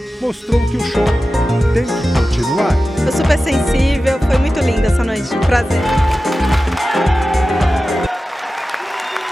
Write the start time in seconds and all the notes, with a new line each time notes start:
0.52 A#1 A#4, kick, closed hi-hat
0.67 closed hi-hat
0.79 F2 G#4, open hi-hat
0.94 A#1 F3 A#3 C4 D4 G#4 C5, closed hi-hat
1.07 A#1 A#4, kick, clap, closed hi-hat
1.22 closed hi-hat
1.33 A#1 F3 A#3 C4 D4 C5 A#5, open hi-hat
1.49 A#2 F5, closed hi-hat
1.61 A#4, kick, closed hi-hat
1.76 closed hi-hat
1.88 F3 A#3 C4 D4 G#4, open hi-hat
2.04 F2 C5, closed hi-hat
2.16 A#4, kick, clap, closed hi-hat
2.31 A#1, closed hi-hat
2.43 A#5, open hi-hat
2.58 F3 A#3 D#4 G4 D5 F5, closed hi-hat
2.70 D#4, kick, closed hi-hat
2.85 closed hi-hat
2.97 D#2 D4, open hi-hat
3.12 D#2 D#3 F3 A#3 F4 G4 D5, closed hi-hat
3.25 D#2 D#4, kick, clap, closed hi-hat
3.40 closed hi-hat
3.51 D#2 D#3 F3 A#3 G4 D#5, open hi-hat
3.67 D#1 A#4, closed hi-hat
3.79 D#4, kick, closed hi-hat
3.95 D#2, closed hi-hat
4.07 D4, open hi-hat
4.21 A#1 F3 A#3 D4 D#4 F4 G4, kick, clap, closed hi-hat
4.34 D#4, kick, clap, closed hi-hat
4.48 F3 G#3 C4 D#4 G4, closed hi-hat
4.61 F2 F5, open hi-hat
4.76 F1 C5, closed hi-hat
4.88 F2 F4, kick, closed hi-hat
5.04 closed hi-hat
5.15 C2 D#4, open hi-hat
5.30 F2 F3 G#3 C4 D#4 G4, closed hi-hat
5.43 F2 F4, kick, clap, closed hi-hat
5.59 closed hi-hat
5.70 F2 F3 G#3 C4 D#4 A#4 F5, open hi-hat
5.85 F1 C5, closed hi-hat
5.97 F4, kick, closed hi-hat
6.13 closed hi-hat
6.24 F3 G#3 C4 D#4 G4, open hi-hat
6.40 C2 G4, closed hi-hat
6.52 F4, kick, clap, closed hi-hat
6.67 F2, closed hi-hat
6.79 F5, open hi-hat
6.94 F3 G#3 C4 D#4 G4 C5, closed hi-hat
7.06 F4, kick, closed hi-hat
7.22 closed hi-hat
7.34 C2 D#4, open hi-hat
7.48 F2 F3 G#3 C4 D#4 G4, closed hi-hat
7.61 F2 F4, kick, clap, closed hi-hat
7.76 closed hi-hat
7.87 F2 F3 G#3 C4 D#4 G4 F5, open hi-hat
8.03 F1 C5, closed hi-hat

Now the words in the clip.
mostrou que o show tem que continuar. Eu super sensível, foi muito linda essa noite, um prazer.